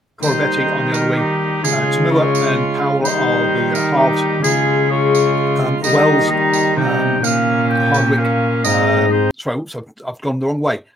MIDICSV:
0, 0, Header, 1, 7, 480
1, 0, Start_track
1, 0, Tempo, 468019
1, 233, Time_signature, 3, 2, 24, 8
1, 9547, End_track
2, 0, Start_track
2, 0, Title_t, "Oboe"
2, 0, Program_c, 0, 68
2, 239, Note_on_c, 0, 72, 111
2, 963, Note_on_c, 0, 70, 83
2, 978, Note_off_c, 0, 72, 0
2, 1192, Note_off_c, 0, 70, 0
2, 1199, Note_on_c, 0, 67, 81
2, 1668, Note_off_c, 0, 67, 0
2, 1677, Note_on_c, 0, 68, 95
2, 2152, Note_off_c, 0, 68, 0
2, 2162, Note_on_c, 0, 73, 91
2, 2865, Note_off_c, 0, 73, 0
2, 3116, Note_on_c, 0, 72, 104
2, 3831, Note_on_c, 0, 70, 83
2, 3846, Note_off_c, 0, 72, 0
2, 4060, Note_off_c, 0, 70, 0
2, 4066, Note_on_c, 0, 67, 88
2, 4535, Note_off_c, 0, 67, 0
2, 4541, Note_on_c, 0, 68, 103
2, 5020, Note_off_c, 0, 68, 0
2, 5036, Note_on_c, 0, 73, 100
2, 5738, Note_off_c, 0, 73, 0
2, 5979, Note_on_c, 0, 75, 114
2, 6427, Note_off_c, 0, 75, 0
2, 6459, Note_on_c, 0, 82, 110
2, 6931, Note_off_c, 0, 82, 0
2, 6941, Note_on_c, 0, 79, 101
2, 7422, Note_on_c, 0, 77, 119
2, 7437, Note_off_c, 0, 79, 0
2, 7888, Note_off_c, 0, 77, 0
2, 7894, Note_on_c, 0, 79, 106
2, 8387, Note_on_c, 0, 77, 93
2, 8402, Note_off_c, 0, 79, 0
2, 8855, Note_off_c, 0, 77, 0
2, 8861, Note_on_c, 0, 75, 112
2, 9335, Note_off_c, 0, 75, 0
2, 9349, Note_on_c, 0, 72, 91
2, 9547, Note_off_c, 0, 72, 0
2, 9547, End_track
3, 0, Start_track
3, 0, Title_t, "Harp"
3, 0, Program_c, 1, 46
3, 197, Note_on_c, 1, 58, 47
3, 209, Note_on_c, 1, 63, 48
3, 220, Note_on_c, 1, 67, 47
3, 233, Note_on_c, 1, 51, 53
3, 1159, Note_off_c, 1, 58, 0
3, 1170, Note_off_c, 1, 63, 0
3, 1171, Note_on_c, 1, 58, 45
3, 1182, Note_off_c, 1, 67, 0
3, 1182, Note_on_c, 1, 63, 50
3, 1648, Note_on_c, 1, 61, 49
3, 1661, Note_on_c, 1, 65, 49
3, 1676, Note_on_c, 1, 68, 51
3, 1683, Note_off_c, 1, 58, 0
3, 1689, Note_off_c, 1, 63, 0
3, 1691, Note_on_c, 1, 49, 53
3, 1697, Note_off_c, 1, 51, 0
3, 2111, Note_off_c, 1, 61, 0
3, 2124, Note_on_c, 1, 61, 50
3, 2125, Note_off_c, 1, 65, 0
3, 2137, Note_on_c, 1, 65, 49
3, 2140, Note_off_c, 1, 68, 0
3, 2153, Note_on_c, 1, 68, 44
3, 3076, Note_on_c, 1, 58, 53
3, 3090, Note_on_c, 1, 63, 48
3, 3104, Note_on_c, 1, 67, 51
3, 3113, Note_on_c, 1, 51, 60
3, 3118, Note_off_c, 1, 61, 0
3, 3125, Note_off_c, 1, 65, 0
3, 3133, Note_off_c, 1, 68, 0
3, 3144, Note_off_c, 1, 49, 0
3, 4027, Note_off_c, 1, 58, 0
3, 4037, Note_off_c, 1, 63, 0
3, 4039, Note_on_c, 1, 58, 50
3, 4050, Note_off_c, 1, 67, 0
3, 4063, Note_on_c, 1, 67, 51
3, 4521, Note_on_c, 1, 61, 56
3, 4528, Note_on_c, 1, 65, 56
3, 4546, Note_on_c, 1, 68, 56
3, 4554, Note_off_c, 1, 58, 0
3, 4555, Note_on_c, 1, 49, 56
3, 4566, Note_off_c, 1, 67, 0
3, 4569, Note_off_c, 1, 51, 0
3, 4982, Note_off_c, 1, 61, 0
3, 4995, Note_on_c, 1, 61, 52
3, 4998, Note_off_c, 1, 65, 0
3, 5009, Note_off_c, 1, 68, 0
3, 5010, Note_on_c, 1, 65, 53
3, 5021, Note_on_c, 1, 68, 52
3, 5946, Note_on_c, 1, 58, 53
3, 5961, Note_on_c, 1, 63, 55
3, 5976, Note_on_c, 1, 67, 53
3, 5987, Note_on_c, 1, 51, 61
3, 5988, Note_off_c, 1, 61, 0
3, 5996, Note_off_c, 1, 65, 0
3, 6001, Note_off_c, 1, 68, 0
3, 6010, Note_off_c, 1, 49, 0
3, 6410, Note_off_c, 1, 58, 0
3, 6422, Note_off_c, 1, 63, 0
3, 6423, Note_on_c, 1, 58, 56
3, 6433, Note_off_c, 1, 67, 0
3, 6434, Note_on_c, 1, 63, 58
3, 6446, Note_on_c, 1, 67, 57
3, 6890, Note_off_c, 1, 58, 0
3, 6902, Note_on_c, 1, 58, 56
3, 6904, Note_off_c, 1, 63, 0
3, 6915, Note_off_c, 1, 67, 0
3, 6916, Note_on_c, 1, 63, 55
3, 6927, Note_on_c, 1, 67, 58
3, 6938, Note_on_c, 1, 48, 63
3, 7376, Note_off_c, 1, 58, 0
3, 7388, Note_on_c, 1, 58, 61
3, 7400, Note_on_c, 1, 61, 60
3, 7409, Note_on_c, 1, 65, 60
3, 7427, Note_on_c, 1, 46, 61
3, 7428, Note_off_c, 1, 63, 0
3, 7433, Note_off_c, 1, 67, 0
3, 7439, Note_off_c, 1, 48, 0
3, 7440, Note_off_c, 1, 51, 0
3, 8338, Note_off_c, 1, 58, 0
3, 8350, Note_off_c, 1, 61, 0
3, 8350, Note_on_c, 1, 58, 53
3, 8362, Note_on_c, 1, 61, 55
3, 8366, Note_off_c, 1, 65, 0
3, 8379, Note_on_c, 1, 65, 54
3, 8839, Note_on_c, 1, 60, 52
3, 8848, Note_on_c, 1, 63, 58
3, 8865, Note_on_c, 1, 68, 57
3, 8868, Note_off_c, 1, 58, 0
3, 8874, Note_off_c, 1, 61, 0
3, 8879, Note_on_c, 1, 44, 64
3, 8882, Note_off_c, 1, 65, 0
3, 8887, Note_off_c, 1, 46, 0
3, 9309, Note_off_c, 1, 60, 0
3, 9322, Note_on_c, 1, 60, 52
3, 9326, Note_off_c, 1, 63, 0
3, 9336, Note_off_c, 1, 68, 0
3, 9339, Note_on_c, 1, 63, 50
3, 9348, Note_on_c, 1, 68, 49
3, 9547, Note_off_c, 1, 44, 0
3, 9547, Note_off_c, 1, 60, 0
3, 9547, Note_off_c, 1, 63, 0
3, 9547, Note_off_c, 1, 68, 0
3, 9547, End_track
4, 0, Start_track
4, 0, Title_t, "Viola"
4, 0, Program_c, 2, 41
4, 232, Note_on_c, 2, 63, 62
4, 1155, Note_off_c, 2, 63, 0
4, 1192, Note_on_c, 2, 63, 57
4, 1680, Note_on_c, 2, 65, 64
4, 1696, Note_off_c, 2, 63, 0
4, 2154, Note_off_c, 2, 65, 0
4, 2160, Note_on_c, 2, 65, 62
4, 3099, Note_off_c, 2, 65, 0
4, 3113, Note_on_c, 2, 63, 66
4, 4051, Note_off_c, 2, 63, 0
4, 4079, Note_on_c, 2, 63, 69
4, 4545, Note_off_c, 2, 63, 0
4, 4552, Note_on_c, 2, 65, 67
4, 5021, Note_off_c, 2, 65, 0
4, 5027, Note_on_c, 2, 65, 73
4, 5966, Note_off_c, 2, 65, 0
4, 5990, Note_on_c, 2, 63, 73
4, 6433, Note_off_c, 2, 63, 0
4, 6471, Note_on_c, 2, 63, 70
4, 6934, Note_off_c, 2, 63, 0
4, 6940, Note_on_c, 2, 63, 68
4, 7411, Note_off_c, 2, 63, 0
4, 7418, Note_on_c, 2, 61, 80
4, 8362, Note_off_c, 2, 61, 0
4, 8379, Note_on_c, 2, 61, 70
4, 8866, Note_on_c, 2, 63, 69
4, 8881, Note_off_c, 2, 61, 0
4, 9347, Note_off_c, 2, 63, 0
4, 9353, Note_on_c, 2, 63, 72
4, 9547, Note_off_c, 2, 63, 0
4, 9547, End_track
5, 0, Start_track
5, 0, Title_t, "Trombone"
5, 0, Program_c, 3, 57
5, 236, Note_on_c, 3, 55, 64
5, 1157, Note_off_c, 3, 55, 0
5, 1201, Note_on_c, 3, 55, 62
5, 1669, Note_off_c, 3, 55, 0
5, 1681, Note_on_c, 3, 56, 62
5, 2153, Note_off_c, 3, 56, 0
5, 2170, Note_on_c, 3, 56, 74
5, 3103, Note_off_c, 3, 56, 0
5, 3127, Note_on_c, 3, 55, 71
5, 4059, Note_off_c, 3, 55, 0
5, 4074, Note_on_c, 3, 55, 69
5, 4548, Note_on_c, 3, 56, 72
5, 4563, Note_off_c, 3, 55, 0
5, 5028, Note_off_c, 3, 56, 0
5, 5034, Note_on_c, 3, 56, 80
5, 5970, Note_off_c, 3, 56, 0
5, 5988, Note_on_c, 3, 55, 80
5, 6432, Note_off_c, 3, 55, 0
5, 6469, Note_on_c, 3, 55, 78
5, 6936, Note_off_c, 3, 55, 0
5, 6949, Note_on_c, 3, 55, 74
5, 7415, Note_off_c, 3, 55, 0
5, 7424, Note_on_c, 3, 58, 77
5, 8217, Note_off_c, 3, 58, 0
5, 8391, Note_on_c, 3, 58, 70
5, 8869, Note_on_c, 3, 60, 69
5, 8885, Note_off_c, 3, 58, 0
5, 9349, Note_off_c, 3, 60, 0
5, 9357, Note_on_c, 3, 60, 80
5, 9547, Note_off_c, 3, 60, 0
5, 9547, End_track
6, 0, Start_track
6, 0, Title_t, "Cello"
6, 0, Program_c, 4, 42
6, 235, Note_on_c, 4, 51, 61
6, 1677, Note_on_c, 4, 49, 64
6, 1693, Note_off_c, 4, 51, 0
6, 3113, Note_off_c, 4, 49, 0
6, 3119, Note_on_c, 4, 51, 69
6, 4524, Note_off_c, 4, 51, 0
6, 4554, Note_on_c, 4, 49, 74
6, 5962, Note_off_c, 4, 49, 0
6, 5989, Note_on_c, 4, 51, 75
6, 6945, Note_on_c, 4, 48, 72
6, 6960, Note_off_c, 4, 51, 0
6, 7409, Note_off_c, 4, 48, 0
6, 7415, Note_on_c, 4, 46, 79
6, 8872, Note_on_c, 4, 44, 67
6, 8887, Note_off_c, 4, 46, 0
6, 9547, Note_off_c, 4, 44, 0
6, 9547, End_track
7, 0, Start_track
7, 0, Title_t, "Drums"
7, 232, Note_on_c, 9, 54, 75
7, 335, Note_off_c, 9, 54, 0
7, 965, Note_on_c, 9, 54, 48
7, 1067, Note_off_c, 9, 54, 0
7, 1687, Note_on_c, 9, 54, 79
7, 1789, Note_off_c, 9, 54, 0
7, 2408, Note_on_c, 9, 54, 53
7, 2511, Note_off_c, 9, 54, 0
7, 3128, Note_on_c, 9, 54, 76
7, 3231, Note_off_c, 9, 54, 0
7, 3845, Note_on_c, 9, 54, 49
7, 3948, Note_off_c, 9, 54, 0
7, 4556, Note_on_c, 9, 54, 77
7, 4659, Note_off_c, 9, 54, 0
7, 5279, Note_on_c, 9, 54, 50
7, 5381, Note_off_c, 9, 54, 0
7, 5988, Note_on_c, 9, 54, 76
7, 6091, Note_off_c, 9, 54, 0
7, 6702, Note_on_c, 9, 54, 51
7, 6805, Note_off_c, 9, 54, 0
7, 7426, Note_on_c, 9, 54, 74
7, 7528, Note_off_c, 9, 54, 0
7, 8147, Note_on_c, 9, 54, 48
7, 8249, Note_off_c, 9, 54, 0
7, 8867, Note_on_c, 9, 54, 80
7, 8969, Note_off_c, 9, 54, 0
7, 9547, End_track
0, 0, End_of_file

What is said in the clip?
Koroibete on the other wing. Uh, To'omua and Powell are the uh, halves. Um, Wells, um, Hardwick, um, sorry, oops, I've, I've, gone the wrong way.